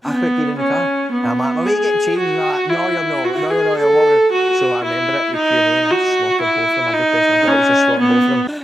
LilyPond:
\new Staff \with { instrumentName = "Viola" } { \time 4/4 \key e \major \tempo 4 = 57 b8 cis'8 b8 gis'8 fis'8 e'8 fis'16 gis'16 a'8 | fis'8 e'8 dis'8 fis'8 e'8 dis'8 cis'8 b8 | }